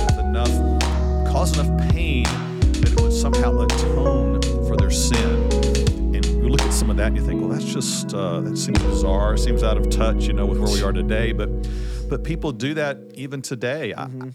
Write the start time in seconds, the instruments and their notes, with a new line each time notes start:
Already playing: fm electric piano D#4 F#4 G#4 D5 D#5 F#5 G#5, ambient pad F#4
0.07 808-style bass C#2, ambient pad B2 E3 D#5, fm electric piano F#4 F#5, kick, closed hi-hat
0.45 fm electric piano B3 D#4 E4 F#4, closed hi-hat
0.81 clap, closed hi-hat
1.54 closed hi-hat
1.90 808-style bass C#2, fm electric piano B3 D#4 E4 F#4, kick
2.26 clap, closed hi-hat
2.62 808-style bass B1, ambient pad D#3, fm electric piano A#3 C#4 D#4, kick, closed hi-hat
2.74 closed hi-hat
2.83 808-style bass B1, kick, closed hi-hat
2.97 808-style bass B1, fm electric piano A#3 A#4, kick, closed hi-hat
3.33 fm electric piano B3 B4, closed hi-hat
3.70 clap, closed hi-hat
4.06 fm electric piano C#4 C#5
4.42 closed hi-hat
4.78 808-style bass B1, fm electric piano B3 B4, kick
5.14 fm electric piano A#3 A#4, clap, closed hi-hat
5.50 fm electric piano G#3 G#4, closed hi-hat
5.63 closed hi-hat
5.75 closed hi-hat
5.87 808-style bass A#1, ambient pad C#3 G#3 E4, fm electric piano G#3 C#4 E4, kick, closed hi-hat
6.23 closed hi-hat
6.59 clap, closed hi-hat
7.32 ambient pad F#3, fm electric piano G#3 A#3 E4
8.70 fm electric piano G#3 D#4
8.76 808-style bass G#1, ambient pad A#2 B2 G#3 F#4, fm electric piano F#4, kick, clap, floor tom
8.81 fm electric piano A#4 B4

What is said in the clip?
with enough, cause enough pain that it would somehow atone for their mm-hmm. sin. Mm-hmm. And you look at some of that and you think, well, that's just uh, that seems bizarre. It seems out of touch, you know, with where we are today. But but people do that even today. Mm-hmm.